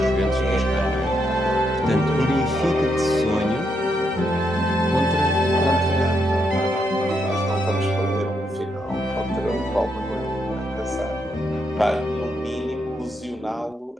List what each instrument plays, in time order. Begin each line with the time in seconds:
Already playing: double bass section C2, felt piano C2 G3, cello section E3, viola section G3 C4, french horn section C4 G4, violin section E4 E5, clarinet G4, flute G4
0.25 cello section G3, violin section G4 G5, flute C5, felt piano C5, clarinet E5
0.64 felt piano G4, clarinet D5
1.03 cello section A3, violin section A4 A5, clarinet C5, flute C5, felt piano C5
1.43 felt piano G4, clarinet B4
1.83 felt piano D#2, double bass section D#2, cello section G3, viola section C4, french horn section C4, violin section G4 G5, flute A#4, clarinet A#4
2.22 felt piano G3
2.60 cello section D#3, violin section D#4 D#5, flute G4, felt piano C5, clarinet C5
2.99 felt piano G4
3.39 cello section G3, clarinet G4, violin section G4 G5, flute A#4, felt piano C5
3.78 felt piano G4, clarinet A#4
4.17 felt piano F2, double bass section F2, viola section G3, cello section A3, french horn section C4 G4, clarinet A4, violin section A4 A5, flute C5
4.55 felt piano G3, clarinet C5
4.94 felt piano C5, clarinet D5
5.33 felt piano G4
5.72 felt piano C5
6.11 felt piano G4
6.51 felt piano G2, double bass section G2, viola section C4, cello section C4, violin section C5 C6, flute G5
6.91 felt piano G3
7.10 cello section E4, violin section E5 E6, flute G5
7.29 cello section D4, clarinet C5, felt piano C5, violin section D5 D6, flute F5
7.50 cello section E4, violin section E5 E6, flute G5
7.69 cello section D4, felt piano G4, violin section D5 D6, flute F5
8.10 felt piano C5
8.50 felt piano G4
8.88 felt piano C2, double bass section C2, viola section E3, cello section G3, french horn section C4 E4, violin section G4 G5, flute C5, clarinet E5
9.28 felt piano G3, cello section A3, violin section A4 A5, flute C5
9.47 cello section B3, violin section B4 B5, flute D5
9.67 cello section A3, violin section A4 A5, felt piano C5, flute C5, clarinet D5
10.09 felt piano G4, clarinet C5
10.49 cello section G3, violin section G4 G5, felt piano C5, flute C5, clarinet E5
10.90 felt piano E4, clarinet D5
11.32 double bass section D#2, felt piano D#2, cello section D#3, viola section G3 C4, violin section D#4 D#5, flute G4, french horn section G4, clarinet C5
11.76 felt piano G3
12.17 felt piano C5
12.60 felt piano G4
13.00 felt piano C5
13.42 felt piano D#4